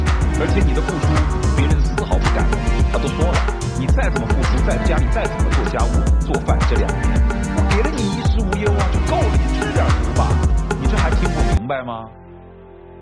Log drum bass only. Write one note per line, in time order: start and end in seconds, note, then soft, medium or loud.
0.00 0.17 D2 loud
0.21 0.44 C2 medium
0.48 0.60 C2 loud
0.61 0.97 A1 loud
1.03 1.14 D2 loud
1.16 1.39 D2 loud
1.43 1.55 C2 medium
1.58 1.69 D2 loud
1.70 2.06 G1 loud
2.12 2.35 G1 loud
2.39 2.63 G1 loud
2.67 2.78 F1 medium
2.79 3.15 A1 medium
3.21 3.32 A#1 loud
3.89 4.24 A1 loud
4.30 4.54 A1 loud
4.58 4.81 G1 loud
4.85 4.96 G1 medium
4.98 5.33 F1 loud
5.39 5.51 A1 loud
5.52 5.64 A1 loud
5.80 5.92 G1 medium
5.94 6.05 A1 loud
6.07 6.42 A#1 loud
6.48 6.72 A#1 loud
6.76 6.99 A1 medium
7.03 7.14 G1 medium
7.16 7.51 A#1 loud
7.58 7.69 C2 medium
8.25 8.60 D2 loud
8.67 8.90 D2 loud
8.94 9.17 C2 medium
9.21 9.32 C2 loud
9.34 9.69 A1 loud
9.76 9.87 D2 loud
9.89 10.12 D2 loud
10.16 10.28 C2 loud
10.30 10.41 D2 medium
10.43 10.79 G1 loud
10.85 11.08 G1 loud
11.12 11.35 G1 medium
11.39 11.51 F1 medium
11.52 11.57 A1 loud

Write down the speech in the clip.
而且你的付出别人丝毫不感恩。他都说了，你再怎么付出，在家里再怎么做家务、做饭，这两年我给了你衣食无忧啊，就够了，你知点足吧？你这还听不明白吗？